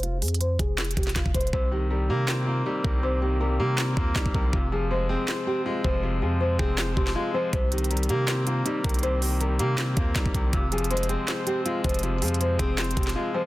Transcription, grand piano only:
\new Staff \with { instrumentName = "Grand piano" } { \clef bass \time 4/4 \key f \dorian \tempo 4 = 160 r1 | c8 ees8 g8 bes8 c'8 bes8 g8 ees8 | c8 ees8 g8 bes8 c'8 bes8 g8 ees8 | c8 f8 aes8 c'8 c''8 c'8 aes8 f8 |
c8 f8 aes8 c'8 c''8 c'8 aes8 f8 | c8 ees8 g8 bes8 c'8 bes8 g8 ees8 | c8 ees8 g8 bes8 c'8 bes8 g8 ees8 | c8 f8 aes8 c'8 c''8 c'8 aes8 f8 |
c8 f8 aes8 c'8 c''8 c'8 aes8 f8 | }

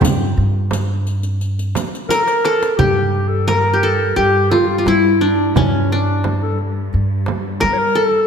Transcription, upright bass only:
\new Staff \with { instrumentName = "Upright bass" } { \clef bass \time 4/4 \tempo 4 = 87 g,8 g,2 r4. | g,2 g,8 r8 g4 | g,2 g,8 r8 g4 | }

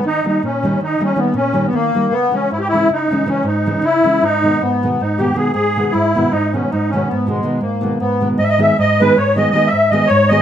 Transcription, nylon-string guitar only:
\new Staff \with { instrumentName = "Nylon-string guitar" } { \clef bass \time 11/8 \key gis \minor \tempo 4 = 158 << { r8 <dis g ais dis'>8 r8 <dis g ais dis'>8 r8 <dis g ais dis'>8 <dis g ais dis'>8 r8 <dis g ais dis'>8 r8 <dis g ais dis'>8 | r8 <cis e gis cis'>8 r8 <cis e gis cis'>8 r8 <cis e gis cis'>8 <cis e gis cis'>8 r8 <cis e gis cis'>8 r8 <cis e gis cis'>8 | r8 <b, dis gis b>8 r8 <b, dis gis b>8 r8 <b, dis gis b>8 <b, dis gis b>8 r8 <b, dis gis b>8 r8 <b, dis gis b>8 | r8 <b, dis gis b>8 r8 <b, dis gis b>8 r8 <b, dis gis b>8 <b, dis gis b>8 r8 <b, dis gis b>8 r8 <b, dis gis b>8 |
r8 <dis gis b dis' gis'>8 r8 <dis gis b dis' gis'>8 r8 <dis gis b dis' gis'>8 <dis gis b dis' gis'>8 r8 <dis gis b dis' gis'>8 r8 <dis gis b dis' gis'>8 | } \\ { r4 ais,4 dis4 r8 ais,4 dis4 | cis4 gis,4 cis4 r8 gis,4 cis4 | gis,4 gis,4 gis,4 r8 gis,4 gis,4 | gis,4 gis,4 gis,4 r8 gis,4 gis,4 |
gis,4 gis,4 gis,4 r8 gis,4 gis,4 | } >> }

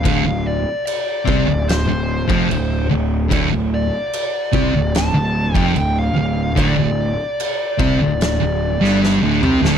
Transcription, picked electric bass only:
\new Staff \with { instrumentName = "Picked electric bass" } { \clef bass \time 4/4 \key d \minor \tempo 4 = 74 d,,16 d,,8 r8. c,16 d,,8 d,,8 f,,16 d,,8 d,,8 | d,,16 d,,8 r8. c,16 d,,8 d,,8 f,,16 d,,8 d,,8 | d,,16 d,,8 r8. c,16 d,,8 d,,8 g,,8 d,,16 c,16 d,,16 | }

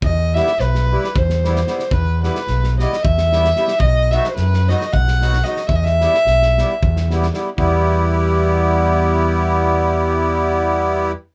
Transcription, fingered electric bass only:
\new Staff \with { instrumentName = "Fingered electric bass" } { \clef bass \time 7/8 \key e \minor \tempo 4 = 111 e,4 b,,4 e,4. | e,4 b,,4 e,4. | b,,4 fis,4 b,,4. | e,4 b,,4 e,4. |
e,2.~ e,8~ | e,2.~ e,8 | }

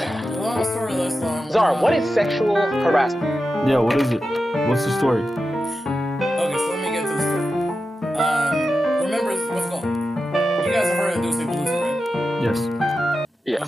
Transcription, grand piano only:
\new Staff \with { instrumentName = "Grand piano" } { \time 4/4 \key bes \major \tempo 4 = 181 <a, a a'>8 <c c' ees'>4 <a, a a'>4 <c c' ees'>4 <bes, bes bes'>8 | r8 <f f' f''>4 <bes, bes bes'>4 <d d' d''>8 <f f' f''>4 | <c c' c''>8 <f f' f''>4 <d d' d''>4 <aes aes' aes''>4 <d' d'' d'''>8~ | <d' d'' d'''>8 <bes bes' bes''>4 <d d' d''>4 <g g' g''>8 <bes bes' bes''>4 |
<d d' d''>8 <bes bes' bes''>4 <des des' des''>4 <g g' g''>4 <d' d'' d'''>8~ | <d' d'' d'''>8 <a a' a''>4 <d d' d''>4 <f f' f''>8 <a a' a''>4 | <ees ees' ees''>8 <bes bes' bes''>4 <ees ees' ees''>4 <c' c'' c'''>4 <bes bes' bes''>8~ | <bes bes' bes''>8 <f f' f''>4 <bes, bes bes'>4 <d d' d''>8 <f f' f''>4 |
<bes, bes bes'>8 <f f' f''>4 <bes, bes bes'>4 <f f' f''>4 <bes bes' bes''>8 | r8 <d d' f'>4 <bes, bes bes'>4 <d d' f'>8 <d d' f'>4 | }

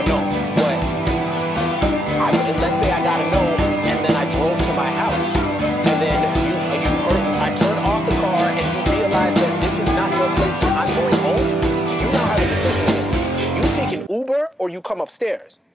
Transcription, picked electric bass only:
\new Staff \with { instrumentName = "Picked electric bass" } { \clef bass \time 7/8 \key g \mixolydian \tempo 4 = 119 g,16 r16 d,16 r16 e2 e,16 r16 | g,16 r16 d,16 r16 e2 e,16 r16 | g,16 r16 d,16 r16 e2 e,16 r16 | g,16 r16 d,16 r16 e2 e,16 r16 |
g,16 r16 d,16 r16 e2 e,16 r16 | g,16 r16 d,16 r16 e2 e,16 r16 | g,16 r16 d,16 r16 e2 e,16 r16 | g,,4. f,,4 g,,8 r8 | }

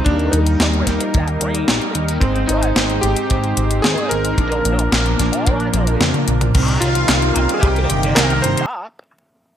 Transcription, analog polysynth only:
\new Staff \with { instrumentName = "Analog polysynth" } { \time 4/4 \key c \minor \tempo 4 = 111 <g bes ees' bes'>4. <g bes ees' bes'>2~ <g bes ees' bes'>8 | <aes, aes c' ees' c''>4. <aes, aes c' ees' c''>2~ <aes, aes c' ees' c''>8 | <bes, f bes d' bes'>4. <bes, f bes d' bes'>2~ <bes, f bes d' bes'>8 | <c g c' ees' bes'>4. <c g c' ees' bes'>2~ <c g c' ees' bes'>8 | }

